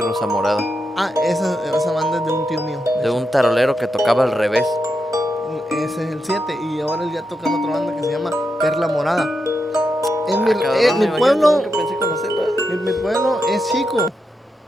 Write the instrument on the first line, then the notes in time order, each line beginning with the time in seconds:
music box
0.01 A#4 F5 D6
0.16 B5
0.30 A#5
0.45 G#5
0.59 D#4 F#5
1.16 A#4 D#5 A#5
1.45 C#6
1.73 A#4 D#5 B5
2.01 A#5
2.29 B4 B5
2.57 F#5
2.86 B4 D#5
3.42 B4 D#5
3.99 G#4 B4 D#5 G#5
4.56 A#4 D#5 F#5 A#5
4.84 C#6
5.13 A#4 F5 G#5 D6
5.71 D#4 D6
6.29 F#5 A#5 D#6
6.88 F#5 A#5
7.45 D4 F5 A#5
7.74 D5
8.03 A#4
8.32 D5 B5 D#6
8.60 D#5 D6 F6
8.89 D5
9.18 D#4 D#6 F#6
9.46 A#4
9.74 D#5 A#5 D#6
10.03 A#4 G#5 B5
10.32 B4 F#5 A#5
10.60 A#4
10.89 F4 F5 G#5
11.17 G#4
11.45 C#5
11.73 G#4 A#5 C#6
12.02 A#4 C#6 F6
12.30 G#4
12.58 F#4 C#6 F#6
12.87 A#4
13.14 C#5 A#5 D#6
13.42 A#4 A#5 C#6
13.70 B4 F#5 A#5
13.98 A#4 C#6 F6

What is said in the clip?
Rosa Morada. Ah, esa, esa banda es de un tío mío. de un tarolero que tocaba al revés. Ese es el 7 y ahora él ya toca en otra banda que se llama Perla Morada. En mi, Ah, cabrón, eh, mi pueblo, pensé conocerlo. ¿eh? mi, mi pueblo es chico